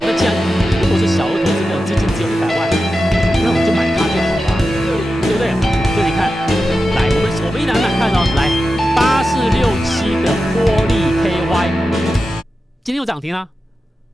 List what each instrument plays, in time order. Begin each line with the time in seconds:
Already playing: overdriven electric guitar A2 E3, tonewheel organ E3 A3 C#4 A4, electric slide guitar C5
0.00 electric slide guitar E5
0.19 fingered electric bass F2, overdriven electric guitar A2 F#3, electric slide guitar C5 E5, snare, open hi-hat
0.40 electric slide guitar A4 C#5
0.60 overdriven electric guitar A2 F#3, electric slide guitar A4 C#5, kick
0.72 kick
0.83 fingered electric bass F#2, overdriven electric guitar A2 E3, electric slide guitar C#5, kick, open hi-hat
1.22 overdriven electric guitar A2 E3, muted fingered electric bass stroke
1.45 fingered electric bass G2, overdriven electric guitar A2 F#3, snare, open hi-hat
1.86 overdriven electric guitar A2 F#3
1.97 kick, snare
2.07 overdriven electric guitar A2 E3, fingered electric bass A2, tonewheel organ F3 A#3 D4 A#4, kick, open hi-hat
2.30 tonewheel organ E3 A3 C#4 A4, snare
2.49 overdriven electric guitar A2 E3, electric slide guitar E5
2.71 fingered electric bass F2, overdriven electric guitar A2 F#3, electric slide guitar G5, snare, open hi-hat
2.93 electric slide guitar E5
3.11 overdriven electric guitar A2 F#3, electric slide guitar E5, kick
3.23 kick
3.33 fingered electric bass E2, overdriven electric guitar A2 E3, electric slide guitar G5, kick, open hi-hat
3.55 electric slide guitar E5
3.73 overdriven electric guitar A2 E3, electric slide guitar E5
3.96 fingered electric bass D2, overdriven electric guitar A2 F#3, electric slide guitar G5, snare, open hi-hat
4.17 electric slide guitar E5
4.36 overdriven electric guitar A2 F#3, electric slide guitar C#5
4.48 kick
4.58 fingered electric bass C#2, overdriven electric guitar A2 E3, tonewheel organ E3 A3 C#4 A4, kick, open hi-hat
4.81 snare
4.98 overdriven electric guitar A2 E3
5.21 fingered electric bass B1, overdriven electric guitar A2 F#3, snare, open hi-hat
5.61 overdriven electric guitar A2 F#3, electric slide guitar G5, kick
5.73 kick
5.84 fingered electric bass A1, overdriven electric guitar A2 E3, kick, open hi-hat
6.26 overdriven electric guitar A2 E3, muted fingered electric bass stroke
6.47 fingered electric bass G1, overdriven electric guitar A2 F#3, electric slide guitar C5, snare, open hi-hat
6.71 electric slide guitar A4
6.88 overdriven electric guitar A2 F#3
6.92 electric slide guitar A4
6.99 kick
7.10 fingered electric bass A1, overdriven electric guitar A2 E3, tonewheel organ E3 A3 C#4 A4, kick, open hi-hat
7.32 snare
7.51 overdriven electric guitar A2 E3
7.73 fingered electric bass B1, overdriven electric guitar A2 F#3, electric slide guitar G5, snare, open hi-hat
8.14 overdriven electric guitar A2 F#3, kick
8.19 electric slide guitar C6
8.26 kick
8.37 fingered electric bass C#2, overdriven electric guitar A2 E3, kick, open hi-hat
8.77 overdriven electric guitar A2 E3, electric slide guitar A5
9.00 fingered electric bass D2, overdriven electric guitar A2 F#3, snare, open hi-hat
9.40 overdriven electric guitar A2 F#3
9.52 kick, snare
9.63 fingered electric bass E2, overdriven electric guitar A2 E3, tonewheel organ A3 C#4 E4 A4, kick, open hi-hat
10.04 overdriven electric guitar A2 E3
10.25 fingered electric bass C#2, overdriven electric guitar A2 F#3, snare, open hi-hat
10.65 overdriven electric guitar A2 F#3, kick
10.78 kick
10.88 fingered electric bass D2, overdriven electric guitar A2 E3, kick, open hi-hat
11.29 overdriven electric guitar A2 E3
11.52 fingered electric bass E2, overdriven electric guitar A2 F#3, snare
11.91 overdriven electric guitar A2 F#3, snare
12.04 snare
12.14 fingered electric bass A1, overdriven electric guitar A2, kick, crash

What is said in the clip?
那既然如果是小额投资朋友资金只有一百万，那我就买它就好了，对不对？所以你看，来，我们我们一览览看哦，来。八四六七的波利 KY，今天又涨停了，